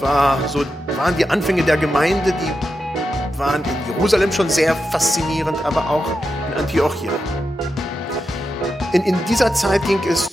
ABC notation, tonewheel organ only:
X:1
M:4/4
L:1/16
Q:"Swing" 1/4=117
K:B
V:1 name="Tonewheel organ"
z2 [DF=Ac] z3 [DFAc] z3 [DFAc] z3 [DFAc] z | z2 [DF=Ac] z3 [DFAB] z3 [DFAc] z3 [DFAB] z | z2 [EGAc] z3 [EGAc] z3 [EGAe] z3 [EGAc] z | z2 [^EGBd] z3 [EGBd] z3 [EGB^e] z3 [EGBd] z |
z2 [^EGBd] z3 [EGBc] z3 [EGBd] z3 [EGBd] z |]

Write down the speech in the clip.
war so, waren die Anfänge der Gemeinde, die waren in Jerusalem schon sehr faszinierend, aber auch in Antiochia. In, in dieser Zeit ging es